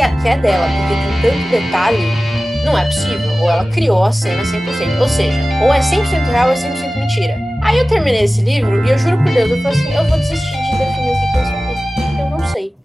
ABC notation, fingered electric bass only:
X:1
M:4/4
L:1/8
Q:"Swing" 1/4=96
K:Dm
V:1 name="Fingered electric bass" clef=bass
D,,2 D,, D,, F,,2 A,, B,, | D,, G,, A,, A,, A,,2 F,, A,, | D,,2 D,, D,, F,,2 A,, B,, | D,, G,, A,, A,, A,,2 F,, A,,, |
G,,,2 G,,, G,,, B,,,2 D,, E,, |]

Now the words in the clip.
é, que é dela, porque tem tanto detalhe não é possível. Ou ela criou a cena 100%. Ou seja, ou é 100% real ou é 100% mentira. Aí eu terminei esse livro e eu juro por Deus, eu falei assim, eu vou desistir de definir o que, é isso aqui. Porque eu não sei.